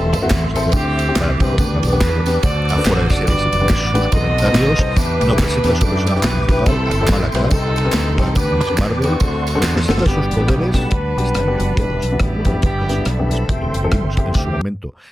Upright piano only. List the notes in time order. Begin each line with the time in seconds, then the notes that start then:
Already playing: E3 A3 C4 E4 G4
0.22 A3 C4 E4 F#4
0.56 A3 C4 E4 A4
0.72 D3 C4 D4 E4 G4
1.08 C4 D4 E4 G4
1.41 C4 D4 E4 G4
1.59 D3 B3 D4 G4 B4
1.92 B3 D4 G4 B4
2.26 B3 D4 G4 B4
2.43 D3 D4 F#4 A4 C5
2.77 D4 F#4 A4 B4
3.10 D4 F#4 A4 D5
3.28 G2 D4 F#4 G4 B4
3.61 D4 F#4 G4 B4
3.94 D4 F#4 G4 B4
4.11 B2 C4 D#4 A4 B4
4.45 C4 D#4 A4 B4
4.79 C4 D#4 A4 C5
4.96 E3 D4 E4 G4 B4
5.31 D4 E4 G4 A4
5.64 D4 E4 G4 B4
5.82 D4 E4 G4 A4
6.16 D4 E4 G4 B4
6.50 D4 E4 G4 B4
6.67 C3 C4 E4 G4 A4
7.01 C4 E4 G4 A4
7.35 C4 E4 G4 B4
7.51 C3 C4 D#4 G4 A4
7.84 C4 D#4 G4 B4
8.19 C4 D#4 G4 A4
8.35 D3 B3 D4 G4 B4
8.70 B3 D4 G4 B4
9.03 B3 D4 G4 B4
9.21 D3 C4 D4 F#4 A4
9.55 C4 D4 F#4 A4
9.89 C4 D4 F#4 A4
10.06 G2 B3 D4 F#4 G4
10.40 B3 D4 F#4 A4
10.74 B3 D4 F#4 G4
11.17 B3 D4 F#4 G4
11.47 B3 D4 F#4 G4
11.78 E3 B3 D4 E4 G4
12.12 B3 D4 E4 F#4
12.45 B3 D4 E4 G4
12.89 B3 D4 E4 G4
13.19 B3 D4 E4 G4
13.49 E3 A3 C4 E4 G4
13.84 A3 C4 E4 A4
14.18 A3 C4 E4 G4
14.35 D3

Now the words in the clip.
cómo podemos hacer para reincorporarlo de nuevo a fuera de series y tener sus comentarios. Nos presenta su personaje principal, a Kamala Khan, a la titular Miss Marvel. Nos presenta sus poderes que están cambiados en alguno de los casos con respecto a lo que vimos en su momento